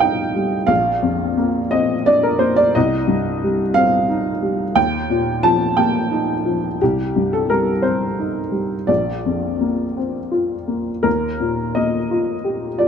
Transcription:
upright piano
Already playing: C2 G2 G3 C4 C5 D#5 F5
0.00 D#4 G5
0.36 G3
0.67 A#1 F5
1.02 F2
1.37 A#3
1.71 C4 D#5
2.06 D4 D5
2.23 A#4
2.39 A#3 C5
2.56 D5
2.75 C2 D#5
3.08 G2
3.44 G3
3.74 C4 F5
4.09 D#4
4.42 G3
4.75 D#2 G5
5.10 A#2
5.43 F3 A5
5.77 A#3 G5
6.11 D#4
6.45 F3
6.81 C2 G4
7.16 G2
7.33 A4
7.50 G3 A#4
7.82 C4 C5
8.19 D#4
8.52 G3
8.87 A#1 D5
9.26 F2
9.61 A#3
9.97 C4
10.31 F4
10.67 A#3
11.03 D#2 A#4
11.40 A#2
11.75 A#3 D#5
12.11 F4
12.44 G4
12.78 F4 D5

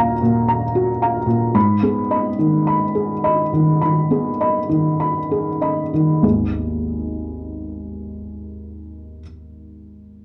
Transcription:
felt piano
Already playing: A#2 A#3 F#4 F5 A#5
0.22 A#2
0.48 A#5
0.75 F#4
1.02 F5 A#5
1.26 A#2
1.54 G#2 B5
1.83 B3 G#4
2.11 D#5 B5
2.39 D#3
2.67 B5
2.95 G#4
3.24 D#5 B5
3.53 D#3
3.81 D#3 B5
4.10 B3 G#4
4.40 D#5 B5
4.69 D#3
5.00 B5
5.31 G#4
5.61 D#5 B5
5.94 D#3
6.23 G#1 D#2 G#3 B3 D#4 G#4

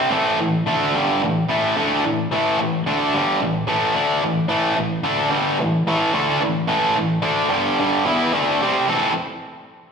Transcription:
overdriven electric guitar
Already playing: G3 C4
0.10 A2 E3 A3
0.40 A2 E3
0.66 D3 A3 D4
0.94 G2 D3 G3
1.23 A2 E3
1.49 A2 E3 A3
1.76 D3 A3 D4
2.04 A2 E3
2.32 A2 E3 A3
2.59 A2 E3
2.86 D3 A3 D4
3.14 G2 D3 G3
3.42 A2 E3
3.67 A2 E3 A3
3.95 D3 A3 D4
4.23 A2 E3
4.48 A2 E3 A3
4.76 A2 E3
5.04 D3 A3 D4
5.30 G2 D3 G3
5.59 A2 E3
5.87 A2 E3 A3
6.14 D3 A3 D4
6.41 A2 E3
6.68 A2 E3 A3
6.95 A2 E3
7.22 D3 A3 D4
7.49 G2 D3 G3
7.79 G2 D3 G3
8.05 E3 B3 E4
8.33 D3 A3 D4
8.62 C3 G3 C4
8.89 A2 E3 A3 C4 E4 A4

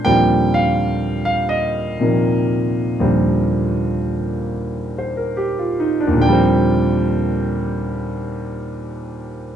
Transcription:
grand piano
0.05 D#2 A#2 D3 F3 G3 C4 G5
0.54 F5
1.25 F5
1.49 D#5
2.00 A#2 C3 D#3 F3 A#3
3.00 D#2 A#2 D3 F3 G3 C4
4.98 C5
5.17 A#4
5.37 G4
5.59 F4
5.80 D#4
6.00 D4
6.07 D#2
6.13 A#2
6.18 D3 G5
6.22 F3
6.28 G3
6.33 C4

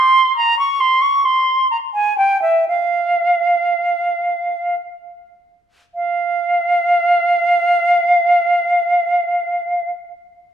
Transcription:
flute
Already playing: C6
0.36 A#5
0.59 C#6
0.80 C6
1.01 C#6
1.25 C6
1.71 A#5
1.94 G#5
2.18 G5
2.42 E5
2.68 F5
5.95 F5

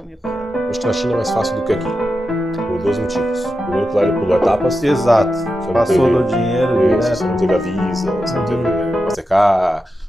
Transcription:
grand piano
0.24 A3 A4 B4
0.54 B3 B4 D5
0.83 B3 B4 D5
1.12 C4 C5 D5
1.27 G3 G4 G5
1.41 C4 C5 D5
1.70 E3 E4 E5
1.85 A3 A4 B4
1.99 A3 A4 B4
2.28 E3 E4 E5
2.58 A3 A4 B4
2.87 B3 B4 D5
3.15 B3 B4 D5
3.44 C4 C5 D5
3.58 G3 G4 G5
3.72 C4 C5 D5
4.01 E3 E4 E5
4.15 A3 A4 B4
4.30 A3 A4 B4
4.60 E3 E4 E5
4.88 G3 G4 A4
5.17 E3 E4 E5
5.46 G3 G4 A4
5.75 C4 C5 D5
5.89 F3 F4 F5
6.04 C4 C5 D5
6.32 F3 F4 F5
6.62 C4 C5 D5
6.76 C4 C5 D5
6.91 D#3 D#4 D#5
7.20 F#3 F#4 A4
7.48 D#3 D#4 D#5
7.77 F#3 F#4 A4
8.07 G#3 G#4 B4
8.22 E3 E4 E5
8.35 G#3 G#4 B4
8.64 E3 E4 E5
8.93 G#3 G#4 B4
9.08 G#3 G#4 B4

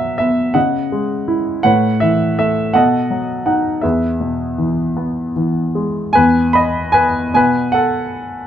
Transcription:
grand piano
Already playing: B2 F#3 B4 E5
0.18 B3 E5
0.54 C#3 D#5 F#5
0.92 G#3
1.28 E4
1.63 A2 B4 C#5 F#5
2.00 E3 E5
2.38 A3 E5
2.74 B2 A4 D#5 F#5
3.10 F#3
3.46 D#4 F#5
3.81 E2 G#4 B4 E5
4.20 B2
4.58 E3
4.97 B3
5.36 E3
5.75 G#3
6.13 E2 B4 G#5
6.53 D#5 B5
6.92 B4 G#5
7.34 B2 B4 G#5
7.72 A4 F#5

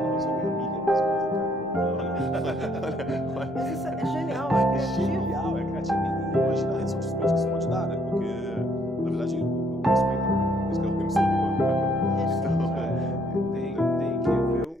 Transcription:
grand piano
Already playing: C3 G3 C5 D#5 G5 A5
0.00 D#4
0.43 G3
0.87 G4 C5 D#5 G5
1.31 G3
1.74 F2 A4 C5 F5
2.19 C3
2.62 A3
3.08 C3 E5
3.55 C4 F5
4.02 C3 A5
4.50 C2 C5 E5 A5
4.97 G2
5.44 E3
5.89 G2 G5
6.34 C3 G4 C5 E5
6.79 G2
7.22 E2 G4 B4 E5
7.67 B2
8.12 G3
8.57 B2
8.98 E3
9.41 B2
9.84 C2 C5 E5 A5
10.29 G2
10.71 E3
11.14 G2 G5
11.58 C3 G4 C5 E5
12.02 G2
12.46 E2
12.89 B2
13.34 G3
13.78 B2 E4
14.25 C2 A#3 F4

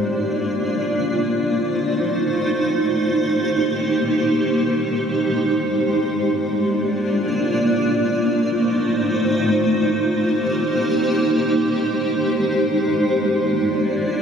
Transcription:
ambient pad
Already playing: A#3 D4 F4 D5
1.19 A3 D#4 C5
2.91 A#3 G4
4.62 G#3 C5
6.34 A#3 D4 F4 D5
8.05 A3 D#4 F4 C5
9.76 A#3 D#4 G4 C5
11.48 G#3 C5
13.20 A#3 D4 F4 D5

